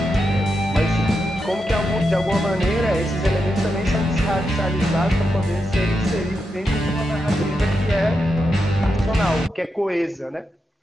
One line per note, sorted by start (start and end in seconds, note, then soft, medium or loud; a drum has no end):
0.00 0.12 E1 medium
0.00 0.13 E2 loud
0.00 0.17 E5 medium
0.14 0.73 G1 medium
0.14 0.76 G2 medium
0.14 kick medium
0.14 open hi-hat soft
0.19 0.75 G5 loud
0.46 open hi-hat medium
0.76 1.05 A1 medium
0.76 1.06 A2 loud
0.76 1.42 G5 medium
0.76 kick loud
0.76 open hi-hat medium
1.07 1.36 E1 medium
1.07 1.33 E2 medium
1.07 snare loud
1.07 open hi-hat medium
1.39 8.51 E5 medium
1.39 open hi-hat soft
1.69 1.98 E1 medium
1.69 2.00 E2 loud
1.69 kick medium
1.69 open hi-hat medium
2.00 2.29 E1 medium
2.00 2.26 E2 medium
2.00 open hi-hat soft
2.31 2.60 E1 medium
2.31 2.57 E2 medium
2.31 snare loud
2.31 open hi-hat medium
2.62 3.21 D2 medium
2.62 3.24 D3 medium
2.62 kick loud
2.62 open hi-hat medium
2.94 open hi-hat medium
3.25 3.83 G1 medium
3.25 3.85 G2 medium
3.25 kick loud
3.25 open hi-hat medium
3.56 snare loud
3.56 open hi-hat medium
3.86 4.16 E1 medium
3.86 4.16 E2 loud
3.86 kick loud
3.86 open hi-hat soft
4.17 4.47 E1 medium
4.17 4.48 E2 loud
4.17 kick loud
4.17 open hi-hat medium
4.48 4.78 D2 medium
4.48 4.79 D3 medium
4.48 open hi-hat soft
4.79 5.09 E1 loud
4.79 5.10 E2 loud
4.79 snare loud
4.79 open hi-hat medium
5.10 5.69 G1 medium
5.10 5.72 G2 medium
5.10 kick loud
5.10 open hi-hat soft
5.43 open hi-hat medium
5.73 6.02 A1 medium
5.73 6.04 A2 loud
5.73 kick loud
5.73 open hi-hat soft
6.03 6.33 E1 medium
6.03 6.29 E2 medium
6.03 snare loud
6.03 open hi-hat medium
6.35 open hi-hat soft
6.67 7.56 D2 medium
6.67 7.59 D3 loud
6.67 kick medium
6.67 open hi-hat medium
6.98 open hi-hat soft
7.28 snare loud
7.28 open hi-hat medium
7.59 7.89 G1 medium
7.59 7.89 G2 medium
7.59 kick loud
7.59 snare soft
7.59 open hi-hat medium
7.90 8.49 E1 medium
7.90 8.52 E2 loud
7.90 kick medium
8.06 high tom medium
8.37 mid tom medium
8.51 9.11 G1 medium
8.51 9.13 G2 medium
8.51 snare medium
8.83 floor tom medium
8.99 kick medium
9.13 9.35 E1 medium
9.13 9.49 E2 medium
9.13 9.49 B2 medium
9.13 kick loud
9.13 crash loud
9.17 9.49 E3 medium
9.45 9.49 E1 medium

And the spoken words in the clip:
conhece, mas assim, de como que de alguma maneira esses elementos também são desracializados para poder ser inseridos dentro de uma narrativa que é nacional, que é coesa, né?